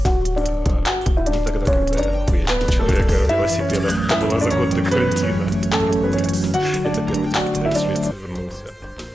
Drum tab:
HH |x-----------x-----------x-----------x-----------x-----------x-----------x-----------x-----------|x-----------x--x--x--x--------------x-----------x-----------x-----------x---x---x---o-----------|x-----------x-----------x-----------x-----------x-----------x-----------x-----------x-----------|x-----------x-----------------------x-----x-----x-----------x-----------x--x--x--x--o-----------|
CP |------------------------------------------------x-----------------------------------------------|------------------------------------------------x-----------------------------------------------|------------------------------------------------x-----------------------------------------------|------------------------------------------------x-----------------------------------------------|
BD |o-----------------------------------o-----------------------o-----------------------------------|o-----------------------------------o-----------------------o-----------o-----o-----o-----------|------------------------------------------------------------------------------------------------|------------------------------------------------------------------------------------------------|

HH |x-----------x-----------x-----------x-----------x-----------x-----------x-----------x-----------|
CP |------------------------------------------------x-----------------------------------------------|
BD |------------------------------------------------------------------------------------------------|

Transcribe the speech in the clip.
А, Не тогда, когда я хуячил человека велосипедом. Это было за год до карантина. Это другое. Это первый день, когда я из Швеции вернулся.